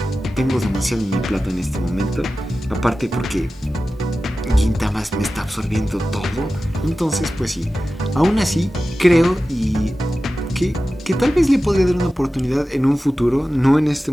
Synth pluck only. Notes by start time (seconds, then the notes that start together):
0.00 A3 D4 G4 B4
0.37 A3 D4 G4 B4
0.75 A3 D4 F#4 B4
1.12 A3 D4 F#4 B4
1.75 A3 D4 F#4 B4
2.00 A3 D4 F#4 B4
2.37 A3 D4 F#4 A4
2.75 A3 D4 F#4 A4
3.12 A3 D4 F#4 A4
3.75 A3 D4 F#4 B4
4.00 A3 D4 F#4 B4
4.37 A3 D4 F#4 B4
4.50 A3 D4 G4 B4
5.12 A3 D4 G4 B4
5.75 A3 D4 G4 B4
6.00 A3 D4 G4 B4
6.37 A3 D4 G4 B4
6.75 A3 D4 G4 B4
7.12 A3 D4 G4 B4
7.75 A3 D4 G4 B4
8.00 A3 D4 G4 B4
8.37 A3 D4 G4 B4
8.75 A3 D4 F#4 B4
9.12 A3 D4 F#4 B4
9.75 A3 D4 F#4 C#5
10.00 A3 D4 F#4 B4
10.37 A3 D4 F#4 B4
10.75 A3 D4 F#4 B4
11.12 A3 D4 F#4 B4
11.75 A3 D4 F#4 B4
12.00 A3 D4 F#4 B4